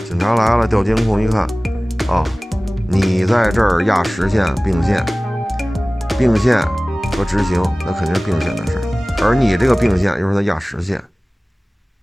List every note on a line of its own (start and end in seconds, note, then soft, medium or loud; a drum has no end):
0.01 closed hi-hat soft
0.11 0.19 G2 medium
0.11 closed hi-hat soft
0.21 0.32 C#4 loud
0.21 snare medium
0.21 claves medium
0.37 0.41 G3 medium
0.37 closed hi-hat medium
0.47 0.82 B1 loud
0.47 kick loud
0.47 closed hi-hat medium
0.62 0.67 F#4 medium
0.62 closed hi-hat soft
0.72 0.84 A#3 loud
0.72 mid tom medium
0.88 1.33 F#1 loud
0.88 0.95 A#3 medium
0.98 snare loud
0.98 closed hi-hat medium
0.98 claves medium
1.14 1.21 D#4 loud
1.24 1.30 A#3 medium
1.31 closed hi-hat medium
1.39 1.71 B1 medium
1.49 1.56 F#4 medium
1.49 closed hi-hat medium
1.65 1.72 A#3 loud
1.65 kick loud
1.65 closed hi-hat soft
1.65 claves medium
1.75 2.36 B1 loud
1.75 1.86 A#3 medium
1.91 closed hi-hat medium
2.00 2.12 D#4 loud
2.00 kick loud
2.00 snare loud
2.00 closed hi-hat medium
2.16 2.20 A#3 medium
2.16 mid tom medium
2.26 snare medium
2.42 2.46 F#4 medium
2.42 closed hi-hat medium
2.42 claves medium
2.52 2.87 G#1 loud
2.52 2.63 G3 loud
2.52 kick loud
2.52 closed hi-hat medium
2.68 2.75 G3 medium
2.68 closed hi-hat soft
2.77 mid tom medium
2.93 3.38 G#2 loud
2.93 3.00 C4 loud
2.93 kick medium
2.93 closed hi-hat medium
3.03 3.10 G3 medium
3.03 snare loud
3.03 closed hi-hat medium
3.03 claves medium
3.19 closed hi-hat soft
3.29 3.35 D#4 medium
3.29 snare medium
3.44 3.76 G#1 medium
3.44 3.51 G3 loud
3.44 closed hi-hat medium
3.51 closed hi-hat soft
3.54 3.66 G3 medium
3.54 kick loud
3.54 closed hi-hat medium
3.60 closed hi-hat soft
3.70 closed hi-hat soft
3.80 3.91 C4 loud
3.80 claves medium
3.96 4.00 G3 medium
3.96 closed hi-hat medium
4.05 snare loud
4.05 closed hi-hat medium
4.05 mid tom medium
4.21 4.33 D#1 medium
4.21 4.26 D#4 medium
4.21 closed hi-hat soft
4.31 4.43 D#2 medium
4.31 4.43 G3 loud
4.47 4.54 C2 medium
4.47 4.54 G3 medium
4.47 closed hi-hat medium
4.47 claves medium
4.57 4.92 A#1 loud
4.57 10.03 D#5 medium
4.57 4.81 G#5 loud
4.57 kick loud
4.57 closed hi-hat medium
4.73 4.80 C#4 loud
4.73 closed hi-hat soft
4.82 4.89 G#3 medium
4.82 5.61 G5 loud
4.82 mid tom medium
4.98 5.43 A#2 loud
4.98 kick medium
4.98 closed hi-hat medium
4.98 claves medium
5.08 5.23 G#4 medium
5.08 snare loud
5.08 closed hi-hat medium
5.24 5.31 G#3 loud
5.34 5.45 G#3 medium
5.50 5.81 A#1 medium
5.50 closed hi-hat medium
5.59 5.71 C#4 loud
5.59 6.12 F5 loud
5.59 closed hi-hat medium
5.59 claves medium
5.75 5.79 G#3 medium
5.75 kick loud
5.75 closed hi-hat soft
5.85 6.46 A#1 loud
6.01 6.10 G#4 medium
6.01 closed hi-hat soft
6.11 6.22 G#3 loud
6.11 6.36 C#5 loud
6.11 kick loud
6.11 snare loud
6.11 closed hi-hat medium
6.27 6.34 G#3 medium
6.27 mid tom medium
6.36 6.63 C#6 loud
6.36 snare medium
6.36 claves medium
6.52 6.59 C#4 loud
6.52 closed hi-hat soft
6.62 6.97 D#2 loud
6.62 6.69 G3 medium
6.62 6.89 C6 loud
6.62 kick loud
6.62 closed hi-hat medium
6.78 closed hi-hat soft
6.88 7.03 G4 medium
6.88 7.66 A#5 loud
7.04 7.48 D#1 loud
7.04 7.10 G3 loud
7.04 kick medium
7.04 closed hi-hat soft
7.04 mid tom loud
7.04 claves medium
7.06 closed hi-hat soft
7.08 closed hi-hat soft
7.11 7.25 G3 medium
7.11 snare loud
7.11 closed hi-hat soft
7.13 closed hi-hat medium
7.21 closed hi-hat soft
7.25 closed hi-hat soft
7.29 closed hi-hat soft
7.39 7.50 C#4 loud
7.39 snare medium
7.55 7.86 D#2 medium
7.55 7.59 G3 medium
7.55 closed hi-hat medium
7.65 8.17 G5 loud
7.65 kick loud
7.65 closed hi-hat medium
7.80 7.90 G4 medium
7.80 closed hi-hat soft
7.80 claves medium
7.90 8.01 G3 loud
8.06 8.13 G3 medium
8.06 closed hi-hat soft
8.16 8.57 D#5 loud
8.16 snare loud
8.16 closed hi-hat medium
8.16 mid tom medium
8.32 8.39 G2 medium
8.32 8.39 C#4 loud
8.32 closed hi-hat soft
8.41 8.48 G3 medium
8.41 snare medium
8.41 claves medium
8.47 claves medium
8.50 claves medium
8.57 closed hi-hat medium
8.57 claves soft
8.64 9.02 B1 loud
8.64 8.91 A#4 loud
8.64 8.82 A#4 medium
8.64 kick loud
8.64 closed hi-hat medium
8.64 claves soft
8.83 8.90 A#3 loud
8.83 closed hi-hat soft
8.93 9.04 A#3 medium
8.93 9.71 F5 loud
8.93 mid tom medium
9.09 9.54 F#1 medium
9.09 kick medium
9.09 closed hi-hat medium
9.18 9.30 D#4 loud
9.18 snare loud
9.18 closed hi-hat medium
9.18 claves medium
9.34 9.38 A#3 medium
9.60 9.91 B1 medium
9.60 9.69 A#4 medium
9.60 closed hi-hat soft
9.62 closed hi-hat soft
9.65 closed hi-hat soft
9.67 9.81 A#3 loud
9.67 10.03 D#5 loud
9.67 closed hi-hat soft
9.70 closed hi-hat medium
9.74 closed hi-hat soft
9.78 closed hi-hat soft
9.82 9.93 A#3 medium
9.82 kick loud
9.82 closed hi-hat soft
9.82 claves medium
9.90 closed hi-hat soft
9.95 10.03 B1 loud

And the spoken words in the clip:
警察来了，调监控一看，啊，你在这儿压实线并线，并线和直行那肯定是并线的事儿，而你这个并线又是在压实线，